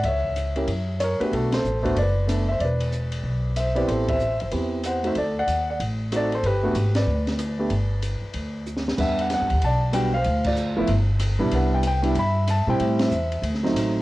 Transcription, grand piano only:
0.05 0.98 C#5 medium
0.05 1.03 E5 medium
0.56 0.67 A#3 medium
0.56 0.67 C#4 medium
0.56 0.68 E4 medium
0.56 0.68 G4 medium
1.00 1.21 A#4 medium
1.00 1.21 C#5 medium
1.19 1.61 A3 medium
1.19 1.62 B3 medium
1.19 1.62 D4 soft
1.19 1.35 F#4 medium
1.19 1.33 B4 medium
1.24 1.33 G4 medium
1.33 1.53 F#4 medium
1.33 1.53 A4 medium
1.54 1.84 A4 medium
1.54 1.84 C5 medium
1.82 1.94 A3 medium
1.82 1.95 B3 medium
1.82 1.95 D4 medium
1.82 1.95 F#4 medium
1.82 1.96 C5 medium
1.89 1.98 A4 medium
1.98 2.47 B4 medium
1.98 2.46 D5 medium
2.27 2.46 A3 medium
2.27 2.46 B3 soft
2.27 2.46 D4 soft
2.27 2.47 A4 medium
2.49 2.61 C5 medium
2.49 2.61 E5 medium
2.60 3.52 D5 medium
2.65 3.54 B4 medium
3.57 3.77 C5 medium
3.57 3.77 E5 medium
3.75 4.17 B3 medium
3.75 4.17 C4 medium
3.75 4.17 E4 medium
3.75 4.18 G4 medium
3.75 3.88 B4 medium
3.75 3.88 D5 medium
3.88 4.08 A4 medium
3.88 4.07 C5 medium
4.09 4.39 C5 medium
4.09 4.38 E5 medium
4.41 4.47 C5 soft
4.41 4.46 E5 medium
4.52 5.00 B3 medium
4.52 5.00 C4 soft
4.52 5.00 E4 soft
4.52 5.00 G4 medium
4.86 5.04 C5 medium
4.86 5.05 F#5 medium
5.03 5.14 A3 medium
5.03 5.15 C4 medium
5.03 5.15 D#4 medium
5.03 5.15 F#4 medium
5.03 5.16 E5 medium
5.07 5.17 C5 medium
5.18 5.35 A4 medium
5.18 5.37 D5 medium
5.39 5.67 D5 medium
5.39 5.69 F#5 loud
5.70 5.80 D5 medium
5.70 5.80 F#5 medium
6.12 6.29 A3 medium
6.12 6.30 C4 soft
6.12 6.30 D#4 soft
6.12 6.30 F#4 medium
6.16 6.32 A4 medium
6.16 6.33 D5 medium
6.35 6.44 A4 medium
6.35 6.44 C5 medium
6.46 6.93 G4 medium
6.46 6.93 B4 medium
6.63 6.74 A3 medium
6.63 6.74 B3 medium
6.63 6.74 D4 medium
6.63 6.75 F#4 medium
6.96 8.64 B4 medium
6.96 8.63 D5 medium
7.58 7.69 A3 medium
7.58 7.70 B3 medium
7.58 7.70 D4 medium
7.58 7.70 G4 medium
8.97 9.46 G3 medium
8.97 9.46 B3 medium
8.97 9.46 D4 medium
8.97 9.59 G4 medium
8.97 9.20 E5 medium
8.97 9.20 F#5 medium
9.21 9.31 F#5 medium
9.34 9.65 F#5 medium
9.64 10.24 D5 medium
9.64 9.93 A5 loud
9.92 10.11 G3 medium
9.92 10.11 B3 medium
9.92 10.12 D4 medium
9.92 10.12 F#4 medium
9.92 10.15 G5 medium
10.14 10.75 C5 medium
10.14 10.47 F5 loud
10.46 10.87 F4 medium
10.46 10.87 D5 medium
10.77 10.88 F3 medium
10.77 10.88 A3 medium
10.77 10.88 B3 medium
10.77 10.88 E4 medium
11.39 11.81 G3 medium
11.39 11.81 B3 medium
11.39 11.82 D4 medium
11.39 11.82 E4 medium
11.54 12.14 B4 medium
11.54 11.72 F#5 medium
11.75 11.79 G5 medium
11.87 12.16 G5 medium
12.02 12.14 G3 medium
12.02 12.14 B3 medium
12.02 12.15 D4 medium
12.02 12.15 E4 medium
12.19 12.77 E5 medium
12.19 12.47 B5 loud
12.50 12.70 A5 medium
12.67 13.09 G3 medium
12.67 13.09 C4 medium
12.67 13.10 E4 medium
12.67 13.02 C5 medium
12.67 13.02 G5 medium
13.02 13.42 C5 medium
13.02 13.42 E5 medium
13.63 14.01 F#3 medium
13.63 14.01 A3 medium
13.63 14.01 C4 medium
13.63 14.01 D#4 medium

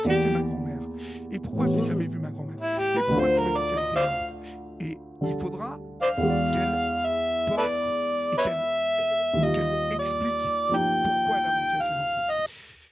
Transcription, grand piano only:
0.05 1.59 E2 soft
0.05 1.55 E3 soft
0.05 1.59 A#3 soft
0.05 1.60 G4 soft
0.05 1.60 D5 medium
1.53 3.11 A2 soft
1.53 3.12 E3 soft
1.59 3.14 B3 soft
1.59 3.15 G4 soft
1.64 3.16 C#5 soft
3.09 6.22 D2 medium
3.09 5.19 D3 medium
3.14 6.24 A3 soft
3.14 6.26 F4 soft
3.19 6.27 C5 medium
5.21 6.24 D3 soft
5.21 6.24 G3 soft
5.21 6.24 D4 soft
5.21 6.25 A4 soft
6.18 9.36 E2 medium
6.18 9.37 E3 soft
6.23 9.39 G#3 soft
6.23 9.40 F#4 soft
6.29 9.42 D5 medium
9.34 12.46 D#2 soft
9.34 12.46 D#3 soft
9.38 12.46 G3 soft
9.38 12.46 F4 soft
9.45 12.46 F5 soft
10.69 12.46 F3 soft
10.69 12.46 A#3 soft
10.69 12.46 D#4 soft
10.69 12.46 G4 soft

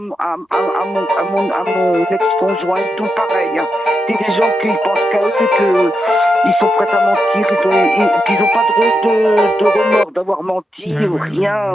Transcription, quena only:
5.21 5.27 D5 medium
5.33 5.73 C5 medium
5.73 5.80 D5 medium
6.02 6.54 F5 medium
6.86 7.16 F5 medium
7.15 7.41 D5 medium
7.42 7.71 D5 medium
7.70 7.85 F5 medium
7.84 7.97 G5 medium
7.97 8.24 F5 medium
7.97 8.01 G5 medium
8.25 8.31 A5 medium
8.30 8.54 G5 medium
8.52 9.07 A#5 medium
9.62 9.77 D5 medium
9.76 10.03 C5 medium

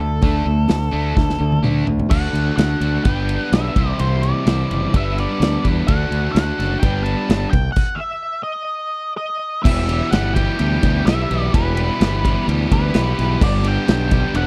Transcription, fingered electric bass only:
0.00 0.18 D2 medium
0.23 0.42 D2 medium
0.46 0.66 D2 medium
0.70 0.90 D2 medium
0.93 1.13 D2 medium
1.17 1.37 D2 medium
1.40 1.60 D2 medium
1.63 1.83 D2 medium
1.88 2.07 D2 medium
2.11 2.27 D2 medium
2.33 2.50 D2 medium
2.58 2.74 D2 medium
2.81 2.97 D2 loud
3.05 3.37 G1 medium
3.52 3.68 B1 medium
3.76 3.92 C2 medium
4.00 4.31 C2 medium
4.47 4.63 C2 medium
4.71 4.86 F#1 medium
4.94 5.25 G1 medium
5.40 5.56 D2 medium
5.65 5.81 E2 medium
5.89 6.04 D2 medium
6.11 6.27 D2 medium
6.35 6.51 D2 medium
6.59 6.75 F#1 medium
6.82 7.14 G1 medium
7.29 7.45 G1 medium
7.53 7.69 C2 medium
9.65 10.00 E1 loud
10.12 10.47 G1 loud
10.60 10.77 D2 medium
10.83 11.00 D2 medium
11.06 11.24 B1 medium
11.31 11.48 B1 medium
11.54 11.89 E1 loud
12.01 12.36 G1 loud
12.48 12.65 D2 medium
12.71 12.89 D2 medium
12.95 13.12 B1 medium
13.19 13.36 B1 medium
13.42 13.77 G1 loud
13.88 14.24 B1 medium
14.34 14.47 E1 medium

